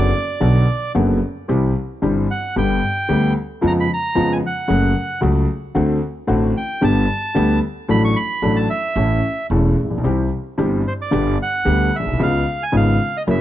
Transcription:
Already playing: F#1 F#4 D5
0.40 B1 B2 D3 F#3 B3 F#4
0.95 F#1 F#2 D3 F#3 B3 F#4
1.48 C2 C3 E3 G3 C4 G4
2.02 G1 G2 E3 G3 C4 G4
2.31 F#5
2.56 G1 G2 D3 G3 B3 G4 G5
3.08 D2 D3 G3 B3 G4
3.61 F2 C#3 F3 G#3 B3 F4
3.67 A#5
3.80 B5
3.94 A#5
4.15 F2 C#3 F3 G#3 B3 F4
4.33 G#5
4.46 F#5
4.68 F#1 F#2 C#3 F#3 A3 F#4
5.21 C#2 C#3 F#3 A3 F#4
5.75 D2 D3 A3 C4 F#4
6.27 A1 A2 D3 A3 C4 F#4
6.57 G5
6.81 G1 G2 D3 G3 B3 G4 A5
7.35 D2 D3 G3 B3 G4
7.88 A1 A2 F#3 A3 D4 A4 B5
8.05 C#6
8.16 B5
8.42 A1 A2 F#3 A3 D4 A4
8.56 A5
8.70 E5
8.96 A1 A2 E3 A3 C#4 A4
9.50 E1 E2 E3 A3 C#4 A4
9.84 A1
9.91 A#1
9.98 B1
10.04 C2 C3 E3 G3 C4 G4
10.58 G1 G2 E3 G3 C4 G4
10.88 C5
11.02 D5
11.11 G1 G2 D3 G3 B3 G4
11.43 F#5
11.65 D2 D3 G3 B3 G4
11.96 A#1 E5
12.00 A#1
12.06 B1
12.13 C2
12.19 C#2 C#3 G#3 B3 F4 F5
12.63 G#5
12.72 G#1 G#2 C#3 G#3 B3 F4
12.77 F5
13.17 D#5
13.27 F#1 F#2 C#3 F#3 A#3 E4 E5

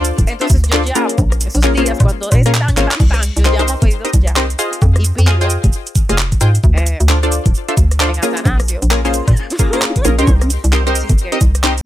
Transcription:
Already playing: D2 D4 F4 A4 C5 D5
0.05 closed hi-hat, shaker
0.18 D1, kick, closed hi-hat, shaker
0.27 shaker
0.41 D4 F4 A4 C5 E5, closed hi-hat
0.50 D2, kick, closed hi-hat, shaker
0.64 cross-stick, closed hi-hat, shaker
0.73 D4 F4 A4 C5 D5, clap, shaker
0.87 closed hi-hat, shaker
0.95 A#3 C#4 F4 G#4 A#4, closed hi-hat, shaker
1.09 closed hi-hat, shaker
1.18 A#1, kick, shaker
1.32 cross-stick, closed hi-hat, shaker
1.41 closed hi-hat, shaker
1.55 A#1, closed hi-hat, shaker
1.63 A#3 C#4 F4 G#4 A#4, clap, shaker
1.77 A#3 C#4 F4 G#4 C5, closed hi-hat, shaker
1.86 closed hi-hat, shaker
2.00 A#2, kick, closed hi-hat, shaker
2.09 shaker
2.23 closed hi-hat, shaker
2.32 A#2, kick, closed hi-hat, shaker
2.46 A#3 C#4 F4 G#4 A#4, cross-stick, closed hi-hat, shaker
2.55 clap, shaker
2.68 kick, closed hi-hat, shaker
2.77 G#1 A#3 C#4 F4 G#4 C5, clap, closed hi-hat, shaker
2.91 clap, closed hi-hat, shaker
3.00 C2, kick, crash, shaker
3.14 cross-stick, closed hi-hat, shaker
3.23 closed hi-hat, shaker
3.37 C2, closed hi-hat, shaker
3.45 C4 D#4 G4 A#4 C5, clap, shaker
3.59 C4 D#4 G4 A#4 C5, closed hi-hat, shaker
3.68 closed hi-hat, shaker
3.82 G1, kick, closed hi-hat, shaker
3.91 shaker
4.05 C4 D#4 G4 A#4 D#5, closed hi-hat
4.13 C2, kick, closed hi-hat, shaker
4.27 cross-stick, closed hi-hat, shaker
4.36 C4 D#4 G4 A#4 C5, clap, shaker
4.50 closed hi-hat, shaker
4.59 F4 G#4 C5 D#5 F5, closed hi-hat, shaker
4.73 closed hi-hat, shaker
4.82 F2, kick, shaker
4.96 cross-stick, closed hi-hat, shaker
5.04 closed hi-hat, shaker
5.18 F2, closed hi-hat, shaker
5.27 F4 G#4 C5 D#5 F5, clap, shaker
5.41 F4 G#4 C5 D#5 G5, closed hi-hat, shaker
5.50 closed hi-hat, shaker
5.64 F1, kick, closed hi-hat, shaker
5.73 shaker
5.87 closed hi-hat, shaker
5.95 kick, closed hi-hat, shaker
6.09 F1 F4 G#4 C5 D#5 F5, cross-stick, closed hi-hat, shaker
6.18 clap, shaker
6.32 kick, closed hi-hat, shaker
6.41 G#2 F4 G#4 C5 D#5 G5, closed hi-hat, shaker
6.55 closed hi-hat, shaker
6.64 D2, kick, shaker
6.78 cross-stick, closed hi-hat, shaker
6.86 closed hi-hat, shaker
7.00 D2, closed hi-hat, shaker
7.09 D4 F4 A4 C5 D5, clap, shaker
7.23 D4 F4 A4 C5 D5, closed hi-hat, shaker
7.32 closed hi-hat, shaker
7.46 D1, kick, closed hi-hat, shaker
7.55 shaker
7.68 D4 F4 A4 C5 E5, closed hi-hat
7.77 D2, kick, closed hi-hat, shaker
7.91 cross-stick, closed hi-hat, shaker
8.00 D4 F4 A4 C5 D5, clap, shaker
8.14 closed hi-hat, shaker
8.23 A#3 C#4 F4 G#4 A#4, closed hi-hat, shaker
8.37 closed hi-hat, shaker
8.45 A#1, kick, shaker
8.60 cross-stick, closed hi-hat, shaker
8.68 closed hi-hat, shaker
8.82 A#1, closed hi-hat, shaker
8.91 A#3 C#4 F4 G#4 A#4, clap, shaker
9.05 A#3 C#4 F4 G#4 C5, closed hi-hat, shaker
9.14 closed hi-hat, shaker
9.28 A#2, kick, closed hi-hat, shaker
9.37 shaker
9.50 closed hi-hat, shaker
9.59 A#3 C#4 F4 G#4 A#4, kick, closed hi-hat, shaker
9.73 A#3 C#4 F4 G#4 A#4, cross-stick, closed hi-hat, shaker
9.82 clap, shaker
9.96 kick, closed hi-hat, shaker
10.05 A#1 A#3 C#4 F4 G#4 A#4, closed hi-hat, shaker
10.18 C#2 C4 D#4 G4 A#4 C5, closed hi-hat, shaker
10.27 C2, kick, shaker
10.42 cross-stick, closed hi-hat, shaker
10.50 closed hi-hat, shaker
10.64 C2, closed hi-hat, shaker
10.73 C4 D#4 G4 A#4 C5, clap, shaker
10.87 C4 D#4 G4 A#4 C5, closed hi-hat, shaker
10.95 closed hi-hat, shaker
11.09 G1, kick, closed hi-hat, shaker
11.18 shaker
11.32 C4 D#4 G4 A#4 D#5, closed hi-hat
11.41 C2, kick, closed hi-hat, shaker
11.55 cross-stick, closed hi-hat, shaker
11.64 C4 D#4 G4 A#4 C5, clap, shaker
11.78 closed hi-hat, shaker

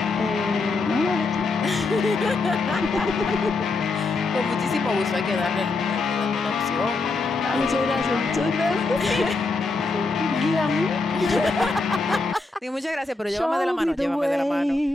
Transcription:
0.00 G#2 F3
0.34 G#2 F3
0.53 G#2 F#3
0.89 G#2 F#3
1.07 G#2 F3
1.43 G#2 F3
1.62 G#2 D#3
1.98 G#2 D#3
2.17 G#2 F3
2.52 G#2 F3
2.70 G#2 F#3
3.07 G#2 F#3
3.25 G#2 F3
3.61 G#2 F3
3.80 G#2 D#3
4.15 G#2 D#3
4.34 G#2 F3
4.70 G#2 F3
4.88 G#2 F#3
5.24 G#2 F#3
5.43 G#2 F3
5.78 G#2 F3
5.97 C#3 G#3
6.33 C#3 G#3
6.51 C#3 A#3
6.87 C#3 A#3
7.05 C#3 B3
7.41 C#3 B3
7.60 C#3 A#3
7.97 C#3 A#3
8.15 G#2 D#3
8.51 G#2 D#3
8.71 G#2 F3
9.06 G#2 F3
9.25 G#2 F#3
9.61 G#2 F#3
9.79 G#2 F3
10.15 G#2 F3
10.33 G#2 D#3
10.69 G#2 D#3
10.88 G#2 F3
11.24 G#2 F3
11.42 G#2 F#3
11.78 G#2 F#3
11.97 G#2 F3

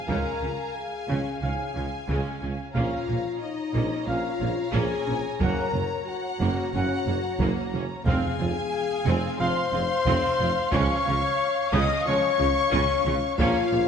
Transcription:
Already playing: F5 G#5
0.07 C#2 G#2 C#3 G#3 C#4 A#4 F5 A#5, taiko
0.41 C#2 C#3 C#4
0.74 G#4 G#5
1.08 C#2 C#3 G#3 C#4
1.41 C#2 G#2 C#3 C#4 G#4 F5 G#5
1.75 C#2 C#3 C#4 F4
2.08 C#2 C#3 G#3 C#4, taiko
2.42 C#2 C#3 C#4
2.74 A#1 A#2 A#3 C#4 F4 C#5 F5 A#5, taiko
3.08 A#1 A#2 C#4
3.42 D#4 D#5
3.74 A#1 A#2 A#3 C#4
4.06 A#1 A#2 C#4 F4 F5
4.41 A#1 A#2 C#4 F4
4.71 A#1 A#2 A#3 C#4 G#4 G#5, taiko
5.06 A#1 A#2 C#4
5.40 F#1 F#2 C#3 A#3 C#4 A#4 F#5 A#5, taiko
5.73 F#1 F#2 A#3 C#4
6.05 F#4 F#5
6.40 F#1 F#2 A#3
6.73 F#1 F#2 C#3 A#3 C#4 F#4 F#5
7.05 F#1 F#2 A#3 F#4
7.39 F#1 F#2 A#3, taiko
7.72 F#1 F#2 A#3 C#4
8.06 F1 F2 F3 C4 G#4 F5 G#5, taiko
8.39 F1 F2 C4 F4
9.06 F1 F2 C4
9.39 F1 F2 F3 C4 F4 C5 F5 C6
9.72 F1 F2 C4 G#4
10.06 F1 F2 C4, taiko
10.39 F1 F2 C4 F4
10.72 C#2 C#3 F3 G#3 C#4 C#5 C#6, taiko
11.06 C#2 C#3 C#4 F4
11.72 C#2 C#3 C#4 D#5 D#6
12.04 C#2 C#3 F3 G#3 C#4 F4 C#5 C#6
12.09 C#6
12.39 C#2 C#3 C#4 G#4
12.71 C#2 C#3 C#4, taiko
13.05 C#2 C#3 C#4 F4
13.37 A#1 A#2 F3 A#3 C#4 F4 C#5 F5, taiko
13.71 A#1 A#2 C#4 F4

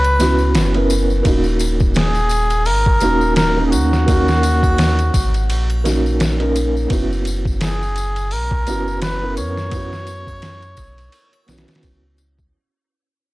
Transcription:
Already playing: C#2 B3 C#4 E4 F#4 B4
0.04 ride, triangle
0.19 C#2 B3 C#4 E4 F#4, snare, ride, tambourine
0.39 tambourine
0.55 F#1, snare, ride, tambourine
0.74 B3 C#4 E4 A#4, ride
0.90 ride, tambourine
1.10 tambourine
1.23 D#1 A#3 C#4 D#4, kick, ride, tambourine
1.28 F#4
1.44 tambourine
1.59 ride, tambourine
1.80 kick, tambourine
1.94 G#4, snare, ride, tambourine
2.15 tambourine
2.29 ride, tambourine
2.50 ride, tambourine
2.65 G#1 A#4, open hi-hat, tambourine
2.86 kick
3.00 D#1 A#3 C#4 D#4 F#4, ride, tambourine
3.21 tambourine
3.36 A#4, snare, ride, tambourine
3.57 A#3 C#4 D#4 A#4
3.66 G#4
3.71 D#2 F#4, ride, tambourine
3.93 snare, tambourine
4.06 A#3 C#4 D#4, kick, ride, tambourine
4.12 F#4
4.28 snare, tambourine
4.43 ride, tambourine
4.63 kick, tambourine, triangle
4.78 snare, ride, tambourine
4.99 ride, tambourine
5.14 G#1, kick, ride, tambourine
5.34 ride, tambourine
5.49 A#1, ride, tambourine
5.70 ride, triangle
5.84 A#3 C#4 D#4 F#4, snare, ride, tambourine
6.06 tambourine
6.20 snare, ride, tambourine
6.40 A#3 C#4 D#4 A#4, ride
6.56 ride, tambourine
6.77 tambourine
6.88 F#1 B3 C#4 E4, kick, ride
6.93 F#4, tambourine
7.13 tambourine
7.25 ride, tambourine
7.45 kick, tambourine
7.61 G#4, snare, ride, tambourine
7.83 tambourine
7.96 ride, tambourine
8.16 ride, tambourine
8.31 B1 A#4, open hi-hat, tambourine
8.51 kick
8.67 F#1 B3 C#4 E4 F#4, ride, tambourine
8.88 tambourine
9.02 B4, snare, ride, tambourine
9.21 B3 C#4 E4 A#4
9.37 F#2 C#5, ride, tambourine
9.58 snare, tambourine
9.71 B3 C#4 E4, kick, ride, tambourine
9.76 F#4
9.93 snare, tambourine
10.07 ride, tambourine
10.27 kick, tambourine, triangle
10.42 snare, ride, tambourine
10.62 ride, tambourine
10.77 B1, kick, ride, tambourine
10.98 ride, tambourine
11.12 ride, tambourine
11.33 ride, triangle
11.47 B1 B3 C#4 E4, snare, ride, tambourine
11.52 F#4
11.58 snare, ride
11.68 snare, ride, tambourine
11.75 snare, ride
11.83 C#2, kick, ride, tambourine
12.18 ride, tambourine
12.39 kick, tambourine

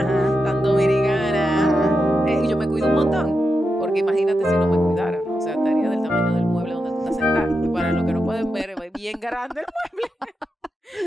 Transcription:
Already playing: C2
0.07 D#3 G4 D#5
0.61 F3 G4 D#5
0.90 G3
1.16 D#2 D#3 F4 G4 D#5
1.44 D#4
1.72 F3 D4
1.98 C4
2.26 D#3
2.80 D#2 G3 C4 C5 D#5
3.07 D#4
3.34 A#3
3.62 A3 F4
3.89 G3 G4
4.43 F2 F3 A4 C5 D#5
4.71 D#3
4.98 F3
5.26 A3 F4
5.53 C4 D#4
5.82 A3
6.08 A#1 F3 D4 D5 F5
6.36 A#3
6.64 C4
7.20 D#2 A#3 D#5 G5
7.77 F2 A3 C4 C5 F5
8.34 C4

